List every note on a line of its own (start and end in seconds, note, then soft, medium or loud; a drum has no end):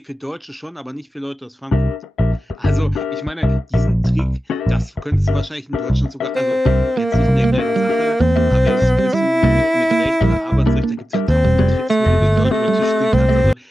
1.71 1.87 C2 loud
1.71 1.94 D4 medium
1.71 1.94 G4 medium
1.71 1.95 A#4 medium
1.71 1.95 E5 medium
2.03 muted clean electric guitar stroke soft
2.18 2.32 A#1 medium
2.18 2.32 D4 soft
2.18 2.33 G4 medium
2.18 2.33 A#4 medium
2.18 2.33 E5 medium
2.33 muted clean electric guitar stroke soft
2.50 muted clean electric guitar stroke soft
2.50 muted picked electric bass stroke soft
2.64 2.92 G1 medium
2.64 2.87 D4 medium
2.64 2.81 G4 medium
2.64 2.81 A#4 medium
2.64 2.80 E5 medium
2.81 muted clean electric guitar stroke soft
2.95 3.18 D4 medium
2.95 3.18 G4 medium
2.95 3.18 A#4 medium
2.95 3.19 E5 medium
3.27 muted picked electric bass stroke soft
3.27 muted clean electric guitar stroke soft
3.43 3.56 C2 medium
3.43 3.56 D4 soft
3.43 3.57 G4 soft
3.43 3.57 A#4 medium
3.43 3.58 E5 medium
3.57 muted clean electric guitar stroke soft
3.74 3.87 A#1 medium
3.74 3.87 D4 medium
3.74 3.88 G4 medium
3.74 3.88 A#4 medium
3.74 3.88 E5 medium
3.88 4.03 A#1 medium
3.88 muted clean electric guitar stroke soft
4.04 4.19 B1 medium
4.04 muted clean electric guitar stroke soft
4.19 4.33 C2 loud
4.50 4.72 D4 medium
4.50 4.72 G4 medium
4.50 4.73 A#4 loud
4.50 4.73 E5 loud
4.67 4.79 A#1 medium
4.81 muted clean electric guitar stroke soft
4.97 muted clean electric guitar stroke soft
4.97 muted picked electric bass stroke soft
5.12 5.39 G1 medium
5.28 5.41 D4 medium
5.28 5.41 G4 medium
5.28 5.42 A#4 medium
5.28 5.42 E5 medium
5.73 5.91 D4 medium
5.73 5.90 G4 medium
5.73 5.89 A#4 medium
5.73 5.89 E5 medium
5.73 muted picked electric bass stroke soft
5.90 6.03 C2 medium
5.90 muted clean electric guitar stroke soft
6.04 muted clean electric guitar stroke soft
6.20 6.34 D4 medium
6.20 6.34 G4 medium
6.20 6.35 A#4 medium
6.20 6.35 E5 medium
6.35 6.99 C4 medium
6.35 muted clean electric guitar stroke soft
6.51 muted clean electric guitar stroke soft
6.65 6.81 C2 loud
6.65 6.78 G3 medium
6.65 6.88 D4 medium
6.65 6.88 G4 medium
6.65 6.89 A#4 loud
6.65 6.89 E5 loud
6.96 7.09 A#3 medium
6.96 7.52 A#3 medium
6.96 muted clean electric guitar stroke soft
7.12 7.27 A#1 medium
7.12 7.26 D4 medium
7.12 7.26 G4 soft
7.12 7.27 A#4 medium
7.12 7.28 E5 medium
7.12 muted clean electric guitar stroke soft
7.27 7.55 C2 loud
7.27 muted clean electric guitar stroke soft
7.43 7.55 A#3 medium
7.43 muted clean electric guitar stroke soft
7.52 7.60 C4 medium
7.58 8.22 A#3 medium
7.58 7.80 D4 medium
7.58 7.75 G4 medium
7.58 7.74 A#4 medium
7.58 7.73 E5 medium
7.58 muted clean electric guitar stroke soft
7.75 7.86 G3 medium
7.75 muted clean electric guitar stroke soft
7.89 8.11 D4 medium
7.89 8.12 G4 medium
7.89 8.12 A#4 medium
7.89 8.12 E5 medium
7.89 muted clean electric guitar stroke soft
8.20 8.48 E2 medium
8.20 8.32 A#3 medium
8.20 9.15 C4 loud
8.20 muted clean electric guitar stroke soft
8.36 8.47 A#3 medium
8.36 8.49 D4 medium
8.36 8.50 G4 medium
8.36 8.50 A#4 medium
8.36 8.50 E5 medium
8.51 8.66 C2 medium
8.67 8.78 G3 medium
8.67 8.80 D4 medium
8.67 8.81 G4 medium
8.67 8.81 A#4 medium
8.67 8.81 E5 medium
8.82 8.96 B1 medium
8.82 muted clean electric guitar stroke soft
8.98 9.09 G3 medium
8.98 muted clean electric guitar stroke soft
9.13 9.25 G3 medium
9.13 10.98 E4 loud
9.43 9.58 C2 loud
9.43 9.55 A#3 medium
9.43 9.65 D4 medium
9.43 9.65 G4 medium
9.43 9.66 A#4 loud
9.43 9.66 E5 medium
9.60 muted clean electric guitar stroke soft
9.74 muted clean electric guitar stroke soft
9.90 10.01 A#3 medium
9.90 muted clean electric guitar stroke soft
10.05 muted picked electric bass stroke soft
10.05 muted clean electric guitar stroke soft
10.21 10.34 A#1 medium
10.21 10.32 G3 medium
10.21 10.34 D4 medium
10.21 10.35 G4 medium
10.21 10.35 A#4 medium
10.21 10.35 E5 medium
10.35 muted clean electric guitar stroke soft
10.35 muted picked electric bass stroke soft
10.52 10.79 C2 medium
10.52 muted clean electric guitar stroke soft
10.66 10.79 A#3 medium
10.66 10.88 D4 medium
10.66 10.83 G4 medium
10.66 10.82 A#4 medium
10.66 10.81 E5 medium
10.83 10.94 A#3 medium
10.83 muted clean electric guitar stroke soft
10.97 muted clean electric guitar stroke soft
11.13 11.24 G3 medium
11.13 11.27 D4 medium
11.13 11.28 G4 medium
11.13 11.28 A#4 medium
11.13 11.29 E5 medium
11.28 11.43 D#2 medium
11.28 11.86 C4 medium
11.28 muted clean electric guitar stroke soft
11.44 11.57 E1 medium
11.44 11.55 G3 medium
11.44 muted clean electric guitar stroke soft
11.58 11.73 F1 loud
11.58 11.71 G3 medium
11.58 11.81 C4 medium
11.58 11.81 G4 medium
11.58 11.81 A4 loud
11.58 11.82 D#5 medium
11.89 12.41 A3 medium
11.89 12.02 A3 medium
11.89 muted clean electric guitar stroke soft
12.05 12.19 F1 medium
12.05 12.19 C4 medium
12.05 12.19 G4 medium
12.05 12.20 A4 medium
12.05 12.20 D#5 medium
12.05 muted clean electric guitar stroke soft
12.20 12.48 G1 loud
12.20 muted clean electric guitar stroke soft
12.36 12.48 A3 medium
12.36 muted clean electric guitar stroke soft
12.45 12.52 C4 medium
12.51 13.15 A3 medium
12.51 12.73 C4 medium
12.51 12.68 G4 medium
12.51 12.67 A4 medium
12.51 12.66 D#5 medium
12.51 muted clean electric guitar stroke soft
12.67 12.78 G3 medium
12.67 muted clean electric guitar stroke soft
12.82 13.04 C4 medium
12.82 13.04 G4 medium
12.82 13.05 A4 medium
12.82 13.05 D#5 medium
12.82 muted clean electric guitar stroke soft
13.13 13.40 C2 medium
13.13 13.25 A3 medium
13.13 13.53 C4 loud
13.13 muted clean electric guitar stroke soft
13.29 13.40 A3 medium
13.29 13.42 C4 soft
13.29 13.42 G4 medium
13.29 13.43 A4 medium
13.29 13.43 D#5 medium
13.44 13.53 G1 medium
13.44 muted clean electric guitar stroke soft